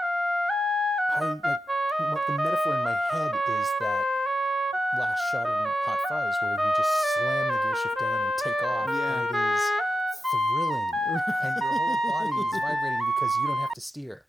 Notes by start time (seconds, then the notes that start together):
0.02 F5
0.50 G#5
0.98 F#5
1.21 D#5
1.44 F5
1.69 C#5
1.92 D#5
2.16 C#5
2.38 D#5
2.85 F5
3.10 D#5
3.33 C#5
3.80 C5
4.26 C#5
4.73 F#5
5.20 F5
5.44 D#5
5.65 C#5
6.05 F#5
6.11 F5
6.57 D#5
7.04 D5
7.50 C5
7.73 A#4
7.96 C5
8.41 D5
8.64 C5
8.87 A#4
9.33 G#4
9.80 F#5
10.25 C6
10.70 A#5
10.93 G#5
11.16 F#5
11.61 A#5
12.31 C6
12.53 A5
13.00 C#6
13.46 C6
13.70 A#5